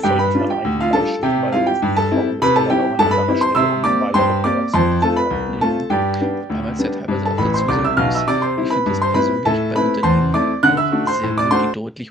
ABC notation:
X:1
M:2/4
L:1/16
Q:1/4=102
K:C
V:1 name="Grand piano"
[Gg] [Bb]2 [Gg]2 [Ff] [Aa]2 | [Geg]2 [Ff] [Gg]2 [Aa]3 | [Bb] [Aa] [Gg]2 [Aa] [Bb]2 [cc'] | [ec'e']2 [dd']2 [cgc']2 [dd']2 |
[cac']2 [Aa] [Bb]3 [Aa]2 | [Gdg]8- | [Gdg] [Aa] [Bb] [cc'] [dd'] [ee'] [ff'] [ee'] | [dd'] [cc']2 [Bb]2 [cc'] [Bb]2 |
[Aea]2 [Bb]2 [cac']2 [dd']2 | [^f^f'] [ee']2 [cc']2 [dd'] [cc']2 |]
V:2 name="Grand piano"
G,,2 [G,DF]2 D,,2 [G,DF]2 | C,2 [G,CE]2 G,,2 [G,CE]2 | C,2 [G,CE]2 G,,2 [G,CE]2 | C,2 [_B,CG]2 G,,2 [B,CG]2 |
F,,2 [A,CF]2 C,,2 [A,CF]2 | G,,2 [G,B,D]2 D,,2 [G,B,D]2 | G,,2 [A,,,A,,]2 [C,,C,]2 [B,,,B,,]2 | C,2 [G,CE]2 G,,2 [G,CE]2 |
A,,2 [A,CE]2 E,,2 [A,CE]2 | D,2 [A,D^F]2 A,,2 [A,DF]2 |]